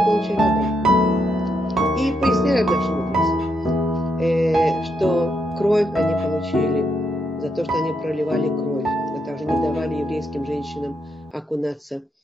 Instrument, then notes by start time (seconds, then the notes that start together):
upright piano
Already playing: F#3 A3 E4 C#5 D#5 G#5
0.37 D2 A5
0.85 F#3 B3 A4 B5
1.77 D#2 C#6
2.23 F#3 B3 D#6
2.27 A4
2.68 C#6
3.15 E2 B5
3.65 E3 B3 G#4
4.54 G#5
5.03 E3 B3 G#4
5.95 F#2 E5
6.53 C#3 A3 F#4
7.69 B5
8.31 C#3 A3 F#4
8.85 A5
9.46 E2 E3 B3 G#5
9.51 B4